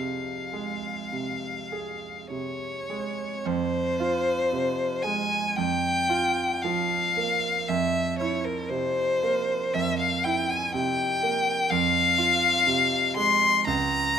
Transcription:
0.00 1.09 F2 soft
0.00 0.89 C3 soft
0.00 0.31 G#4 soft
0.00 2.31 F5 medium
0.53 1.48 G#3 soft
1.12 2.07 C3 soft
1.72 2.66 G#4 soft
2.30 3.24 C3 soft
2.30 3.48 C#5 medium
2.89 3.46 G#3 soft
3.45 5.52 F2 medium
3.45 5.04 C5 medium
4.00 4.83 F4 soft
4.52 5.35 C3 soft
5.02 5.56 G#3 soft
5.02 5.57 G#5 medium
5.56 7.66 F2 medium
5.56 6.64 G5 medium
6.09 6.96 F4 soft
6.62 7.49 F3 soft
6.62 7.70 F5 medium
7.16 7.68 A#3 soft
7.68 9.69 F2 medium
7.68 8.19 E5 medium
8.19 9.02 E4 medium
8.19 8.46 C#5 medium
8.45 8.71 A#4 medium
8.69 9.53 C3 soft
8.69 9.75 C5 medium
9.23 10.05 A#3 medium
9.74 11.67 F2 medium
9.74 9.98 E5 medium
9.99 10.25 F5 medium
10.24 11.03 E4 medium
10.24 10.51 G5 medium
10.50 10.74 G#5 medium
10.74 11.51 C3 medium
10.74 11.72 G5 medium
11.22 11.70 A#3 soft
11.70 13.64 F2 medium
11.70 13.16 F5 loud
12.18 12.97 F4 medium
12.67 13.47 C3 medium
13.16 13.67 G#3 soft
13.16 13.67 C6 loud
13.67 14.19 C#2 medium
13.67 14.19 A#5 loud

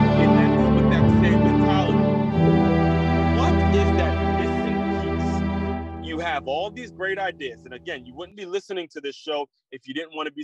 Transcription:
0.00 0.55 D2 soft
0.00 2.05 D2 soft
0.00 1.01 A2 soft
0.00 2.28 D3 soft
0.00 0.14 G3 soft
0.00 2.04 G3 soft
0.00 2.77 G3 soft
0.00 2.05 A3 soft
0.00 0.15 D4 soft
0.00 0.56 D4 medium
0.00 2.33 D4 soft
0.00 0.15 A4 soft
0.00 2.35 A4 soft
0.19 0.84 G3 soft
0.59 2.29 D2 soft
0.59 1.01 C4 medium
1.00 1.70 A2 soft
1.00 2.33 D4 soft
1.43 1.84 G3 soft
1.43 1.84 D4 soft
1.43 1.85 A4 soft
1.88 2.33 G3 soft
2.32 5.64 E2 soft
2.32 5.65 E2 soft
2.32 6.24 E3 soft
2.32 5.67 G3 soft
2.32 5.66 E4 soft
2.32 5.66 G4 soft
2.40 5.72 E3 soft
2.47 5.79 G3 soft
2.47 5.79 B3 soft
2.54 5.86 B3 soft
2.54 5.87 E4 soft
2.61 5.93 E4 soft
2.61 5.94 B4 soft
2.68 6.00 B4 soft

